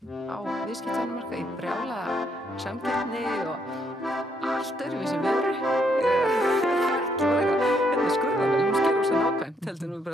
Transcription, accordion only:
X:1
M:3/4
L:1/8
Q:"Swing" 1/4=152
K:C
V:1 name="Accordion"
C,2 [G,CE] z [G,CE] z | F,,2 [A,CF] z [A,CF] z | G,,2 [B,DG] z [B,DG] z | C,2 [CEG] z [CEG] z |
C,2 [CEG] z [CEG] z | F,,2 [CFA] z [CFA] z | G,,2 [B,DG] z [B,DG] z | C,2 [CEG] z [CEG] z |]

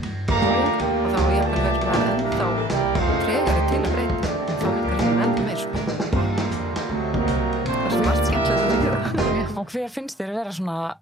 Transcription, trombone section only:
X:1
M:4/4
L:1/8
Q:"Swing" 1/4=158
K:Cmix
V:1 name="Trombone section"
z [D,F,B,]3 [B,DG]3 [B,,E,A,]- | [B,,E,A,] [B,,E,A,]2 [G,B,E]2 z [B,EG] [A,CF]- | [A,CF] [C_EG]2 z [A,CF]2 [_E,A,D]2 | [B,DF]2 [B,DF]2 [G,B,E]2 z2 |
[K:Fmix] C [D,F,B,]3 [C,^F,A,] [C,F,B,]3 | C [F,B,D]2 [G,B,=E]4 z | [F,,C,E,A,] z6 z |]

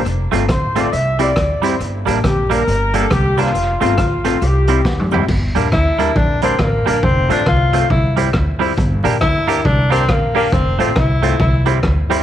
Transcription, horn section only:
X:1
M:4/4
L:1/8
Q:"Swing" 1/4=138
K:Gdor
V:1 name="Horn section"
z2 c d e d2 c | z2 G B2 A G F- | F F2 F G3 z | z8 |
z8 | z8 | z8 |]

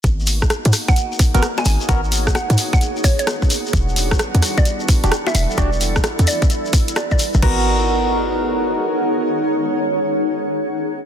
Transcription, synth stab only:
X:1
M:4/4
L:1/16
Q:"Swing 16ths" 1/4=130
K:G#m
V:1 name="Synth stab"
z8 z3 [B,FA] z4 | [B,FA] z12 z3 | z8 z3 [=DF=G] z4 | [=DF=G] z12 z3 |
[B,FA]16- | [B,FA]16 |]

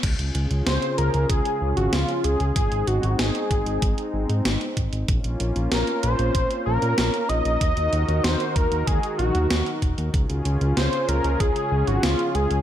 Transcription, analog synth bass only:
X:1
M:4/4
L:1/16
Q:1/4=95
K:Db
V:1 name="Analog synth bass" clef=bass
D,, D,, D,, D,, D,, z D,, D,, D,, z D,, A,,, D,, z D,, D,, | A,,, A,,, A,,, A,,, A,,, z A,,, A,,, A,,, z A,,, A,, A,,, z A,,, A,,, | B,,, B,,, B,,, B,,, B,,, z B,,, B,,, B,,, z B,,, B,, B,,, z B,,, B,,, | E,, E,, E,, E,, E,, z E,, E,, E,, z B,,, E,, E,, z E,,, E,, |
D,, D,, D,, D,, D,, z D,, D,, D,, z D,, A,,, D,, z D,, D,, |]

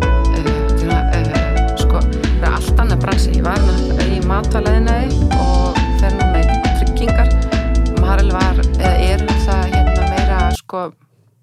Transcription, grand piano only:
X:1
M:4/4
L:1/8
Q:1/4=136
K:Bdor
V:1 name="Grand piano"
B2 A2 f2 e f- | f3 z4 z | z8 | [K:Ador] g2 a2 (3f e g f2 |
e2 e4- e z | f2 a2 (3f e g f f |]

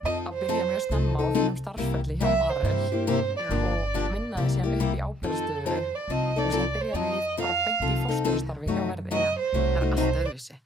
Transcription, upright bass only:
X:1
M:4/4
L:1/8
Q:"Swing" 1/4=139
K:F
V:1 name="Upright bass" clef=bass
F,,4 C,,4 | C,,4 G,,4 | G,,,4 C,,4 | F,,4 C,,4 |
F,,4 C,,4 | ^F,,4 C,,4 |]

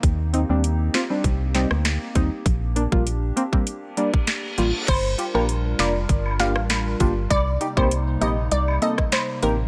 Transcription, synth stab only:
X:1
M:4/4
L:1/16
Q:1/4=99
K:Gm
V:1 name="Synth stab"
z2 [CE] [G,CD] z2 [CF] [G,CD] z2 [G,CE] z3 [G,CE] z | z2 [B,D] [G,B,F] z2 [B,C] [G,B,C] z2 [G,B,D] z3 [G,B,F] z | z2 [FG] [B,DFG] z2 [B,DFB] z3 [B,DFG] z3 [B,DFG] z | z2 [EG] [B,CEG] z2 [B,CEG] z3 [B,CEA] z3 [B,CEG] z |]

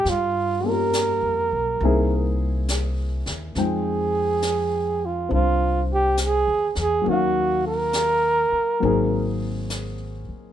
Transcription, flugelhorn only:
X:1
M:4/4
L:1/8
Q:"Swing" 1/4=68
K:Fdor
V:1 name="Flugelhorn"
F B4 z3 | A3 F F G A A | _G B4 z3 |]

